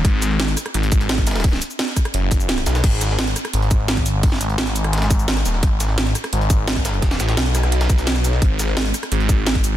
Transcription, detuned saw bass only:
0.05 G#1
0.74 G#1
2.14 F#1
2.66 B1
2.84 G#1
3.53 G#1
4.14 G1
4.41 G#1
5.28 G#1
5.45 D#1
5.63 G#1
6.33 G#1
7.20 A1
7.37 B1
7.90 B1
8.42 G#1
9.12 G#1
9.73 G1

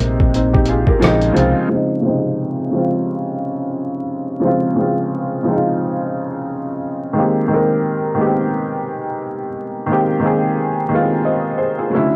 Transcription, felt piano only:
Already playing: C3 G3 G#3 A#3 C4 D#4
0.35 C4 D#4
0.53 D#4 G4
0.68 F4 G#4
0.88 G4 A#4
0.99 C#3 F3 G#3
1.04 C4 D#4
1.33 C#3 F3 G#3
1.37 C4 F4
1.68 C#3 F3 G#3
1.73 C4 D#4
2.01 C3 F3 G#3
2.06 C#3 C4 D#4
2.71 C#3 F3 G#3
2.76 C4 F4
4.40 C#3 F3 G#3
4.45 C4 F4
4.75 C#3 F3 G#3
4.80 C4 F4
5.43 C#3 F3 G#3
5.48 C4 D#4
5.56 F4
7.13 D#3 G#3 A#3
7.18 C4 G4
7.48 D#3 G#3 A#3
7.52 C4 A#4
8.15 D#3 G#3 A#3
8.19 B3 G4
8.26 C4
9.86 D#3 G#3 A#3
9.91 C4 G4
10.20 D#3 G#3 A#3
10.24 C4 G#4
10.89 D#3 G#3 A#3
10.93 B3 F4
11.00 C4
11.25 C5 D#5
11.58 G#4 C5
11.79 F4 G#4
11.90 C#3 F#3 A3
11.95 D3 C#4 E4

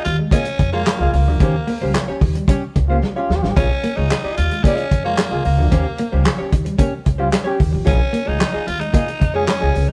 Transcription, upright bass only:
0.06 D#2
0.59 F2
1.00 C#2
1.13 C#2
1.27 D2
1.41 D#2
1.82 C#2
2.09 muted upright bass stroke
2.22 D#2
2.76 C#2
3.30 D#2
3.44 A1
3.57 A#1
3.97 C#2
4.24 muted upright bass stroke
4.38 D#2
4.92 F2
5.32 C#2
5.45 C#2
5.59 D2
5.72 D#2
6.13 C#2
6.40 muted upright bass stroke
6.53 D#2
7.07 C#2
7.60 D#2
7.74 A1
7.87 A#1
8.28 C#2
8.55 muted upright bass stroke
8.68 D#2
9.22 F2
9.62 C#2
9.76 C#2

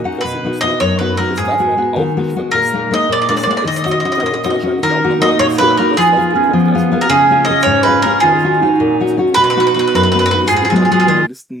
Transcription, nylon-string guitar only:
0.04 C#4 D#4 F#4 F#5
0.24 B2
0.44 B3 D#4 F#4
0.63 B3 D#4 F#4
0.81 F#2
1.01 B3 D#4 F#4
1.19 B3 D#4 F#4
1.38 G#2
1.59 G#3 B3 F#4
1.77 G#3 B3 F#4
1.96 D#3
2.17 G#3 B3 F#4
2.36 G#3 B3 F#4
2.54 A#2
2.74 G#3 A#3 D#4
2.91 G#3 A#3 D#4
3.09 A#2
3.29 G#3 A#3 D4
3.46 G#3 A#3 D4
3.65 D#3
3.85 C#4 D#4 F#4
4.05 C#4 D#4 F#4
4.23 A#2
4.45 C#4 D#4 F#4
4.63 C#4 D#4 F#4
4.83 D#3
5.04 A#3 D#4 F#4
5.21 A#3 D#4 F#4
5.40 A#2
5.60 A#3 D#4 F#4
5.79 A#3 D#4 F#4
5.98 F3
6.17 B3 F4 G#4
6.35 B3 F4 G#4
6.53 F3
6.75 B3 F4 G#4
6.92 B3 F4 G#4
7.10 C#3
7.31 C#4 F4 G#4
7.49 C#4 F4 G#4
7.66 G#2
7.88 C#4 F4 G#4
8.05 C#4 F4 G#4
8.23 D#3
8.44 C#4 D#4 F#4
8.62 C#4 D#4 F#4
8.80 A#2
9.00 C#4 D#4 F#4
9.17 C#4 D#4 F#4
9.37 B2
9.57 B3 D#4 F#4
9.75 B3 D#4 F#4
9.95 F#2
10.15 B3 D#4 F#4
10.33 B3 D#4 F#4
10.51 G#2
10.72 F#3 G#3 B3
10.90 F#3 G#3 B3
11.07 D#3

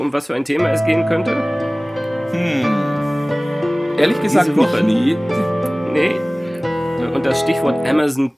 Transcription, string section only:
0.60 C3 A3 C4
2.64 D3 F3 D4
4.61 A2 G3
6.62 E2 B2 G#3

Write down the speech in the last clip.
um was für ein Thema es gehen könnte? Hm. Ehrlich äh, gesagt, Woche. Nicht, nee. Nee. Äh, und das Stichwort Amazon